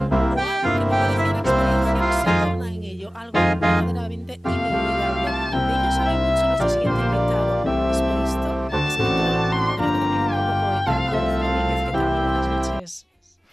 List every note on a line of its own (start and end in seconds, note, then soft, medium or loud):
0.11 0.33 C2 loud
0.11 0.34 C2 medium
0.11 0.34 C3 medium
0.11 0.34 G3 medium
0.11 0.33 A#3 medium
0.11 0.34 A#3 medium
0.11 0.33 C4 medium
0.11 0.33 E4 loud
0.11 0.34 E4 medium
0.37 0.63 G4 medium
0.37 0.65 G5 loud
0.62 1.41 G1 medium
0.62 1.41 G2 medium
0.62 1.40 C3 medium
0.62 1.41 G3 medium
0.62 1.41 A#3 medium
0.62 1.41 C4 medium
0.62 1.41 E4 medium
0.62 1.42 E4 medium
0.62 0.76 F4 medium
0.62 0.77 F5 medium
0.91 1.16 G4 medium
0.91 1.17 G5 medium
1.18 1.30 E4 medium
1.18 1.31 E5 loud
1.44 2.22 C2 loud
1.44 2.22 C2 medium
1.44 2.22 C3 medium
1.44 2.22 G3 medium
1.44 2.22 A#3 medium
1.44 2.21 C4 medium
1.44 1.82 C4 medium
1.44 2.22 E4 loud
1.44 2.23 E4 medium
1.44 1.83 C5 medium
1.85 1.91 E4 medium
1.85 1.93 E5 medium
1.99 2.24 F4 medium
1.99 2.25 F5 medium
2.25 2.46 F2 medium
2.25 2.43 D#3 loud
2.25 2.43 F3 medium
2.25 2.43 G#3 medium
2.25 2.43 C4 loud
2.25 2.43 D#4 loud
2.25 2.43 F4 medium
2.25 2.43 F4 loud
2.25 2.43 D#5 medium
2.25 2.44 F5 medium
2.25 2.44 G#5 medium
3.34 3.54 F2 medium
3.34 3.52 D#3 medium
3.34 3.52 F3 medium
3.34 3.51 G#3 medium
3.34 3.52 C4 medium
3.34 3.52 D#4 medium
3.34 3.52 F4 medium
3.34 3.52 D#5 medium
3.34 3.53 F5 medium
3.34 3.52 G#5 medium
3.61 3.82 F2 loud
3.61 3.79 D#3 medium
3.61 3.79 F3 medium
3.61 3.79 G#3 medium
3.61 3.80 C4 medium
3.61 3.80 D#4 medium
3.61 3.80 F4 medium
3.61 3.80 D#5 medium
3.61 3.80 F5 medium
3.61 3.79 G#5 medium
4.44 4.67 F2 soft
4.44 4.67 F2 medium
4.44 4.67 C3 soft
4.44 4.67 F3 medium
4.44 4.67 G3 soft
4.44 4.67 A3 soft
4.44 4.67 A3 medium
4.44 4.67 F4 soft
4.44 4.67 G4 medium
4.44 5.28 F5 medium
4.70 5.48 C2 medium
4.70 5.49 C2 medium
4.70 5.49 C3 medium
4.70 5.48 G3 medium
4.70 5.49 A3 medium
4.70 5.49 F4 medium
4.70 5.50 F4 medium
4.70 5.49 G4 medium
5.27 5.54 A5 medium
5.52 6.54 C2 medium
5.52 6.55 C2 medium
5.52 6.55 C3 medium
5.52 6.54 G3 medium
5.52 6.55 A#3 medium
5.52 6.54 C4 medium
5.52 6.54 E4 medium
5.52 6.56 E4 medium
5.52 6.54 A#4 medium
5.52 6.07 G5 medium
6.05 6.61 E5 medium
6.58 6.82 A#1 medium
6.58 6.82 A#2 medium
6.58 6.81 D3 soft
6.58 6.82 G3 soft
6.58 6.82 A#3 soft
6.58 6.82 A#3 medium
6.58 6.82 F4 medium
6.58 6.82 F4 soft
6.58 6.82 G4 medium
6.58 6.88 D5 medium
6.83 7.61 A#1 medium
6.83 7.62 A#1 medium
6.83 7.62 A#2 medium
6.83 7.61 D3 medium
6.83 7.61 G3 medium
6.83 7.62 A#3 medium
6.83 7.63 F4 medium
6.83 7.63 G4 medium
6.83 7.14 C5 medium
6.87 7.63 F4 medium
7.12 7.67 D5 medium
7.63 8.67 C2 medium
7.63 8.67 C3 medium
7.63 8.66 E3 medium
7.63 8.66 A3 medium
7.63 8.67 A3 medium
7.63 8.67 C4 medium
7.63 8.67 G4 medium
7.63 8.46 E5 medium
7.67 8.68 G4 medium
8.71 8.95 D2 medium
8.71 8.95 D3 medium
8.71 8.95 A3 soft
8.71 8.95 C4 medium
8.71 8.95 C4 soft
8.71 8.95 D4 soft
8.71 8.95 F#4 medium
8.71 8.95 F#4 soft
8.71 9.54 A5 medium
8.97 9.75 A1 medium
8.97 9.75 A2 medium
8.97 9.74 D3 medium
8.97 9.75 A3 medium
8.97 9.75 C4 medium
8.97 9.75 D4 medium
8.97 9.75 F#4 medium
8.97 9.76 F#4 medium
9.52 9.79 C6 medium
9.77 10.81 G1 medium
9.77 10.81 G2 medium
9.77 10.80 F3 medium
9.77 10.80 A#3 medium
9.77 10.81 A#3 medium
9.77 10.81 D4 medium
9.77 10.81 F4 medium
9.77 10.81 G4 medium
9.77 10.35 A#5 medium
10.33 10.89 G5 medium
10.86 11.09 C2 medium
10.86 11.09 C3 soft
10.86 11.09 F3 soft
10.86 11.09 A3 soft
10.86 11.09 C4 soft
10.86 11.09 F4 soft
10.86 11.09 A4 medium
10.86 11.10 A4 soft
10.86 11.15 F5 medium
11.10 11.89 C2 medium
11.10 11.89 C3 medium
11.10 11.88 F3 medium
11.10 11.89 A3 medium
11.10 11.89 C4 medium
11.10 11.90 C4 medium
11.10 11.89 F4 medium
11.10 11.90 A4 medium
11.10 11.43 E5 medium
11.14 11.90 A4 medium
11.41 11.95 F5 medium
11.92 12.80 C2 medium
11.92 12.80 C3 medium
11.92 12.80 E3 medium
11.92 12.80 G3 medium
11.92 12.80 C4 medium
11.92 12.80 E4 medium
11.92 12.80 G4 medium
11.92 12.75 G5 medium
11.97 12.80 G4 medium